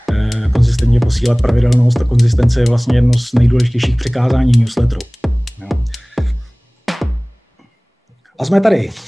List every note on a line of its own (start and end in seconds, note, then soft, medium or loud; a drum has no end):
0.08 kick loud
0.32 closed hi-hat medium
0.45 0.52 B1 medium
0.55 kick loud
0.79 0.96 G#1 medium
0.79 closed hi-hat medium
1.02 kick loud
1.16 1.23 G#1 medium
1.26 closed hi-hat medium
1.39 1.46 G#1 medium
1.39 closed hi-hat soft
1.49 kick loud
1.72 closed hi-hat medium
1.96 kick loud
2.19 closed hi-hat medium
2.33 2.40 B1 medium
2.43 kick loud
2.66 closed hi-hat medium
2.90 kick medium
3.13 closed hi-hat medium
3.26 closed hi-hat soft
3.37 kick loud
3.60 closed hi-hat medium
3.83 kick loud
4.07 closed hi-hat medium
4.30 kick loud
4.54 closed hi-hat medium
4.67 closed hi-hat soft
4.77 kick loud
5.01 closed hi-hat medium
5.14 closed hi-hat soft
5.24 kick loud
5.47 closed hi-hat medium
5.71 kick medium
5.94 closed hi-hat medium
6.18 kick loud
6.88 snare medium
7.01 kick medium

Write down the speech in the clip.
konzistentně posílat pravidelnost a konzistence je vlastně jedno z nejdůležitějších překázání newsletteru. Jo. A jsme tady.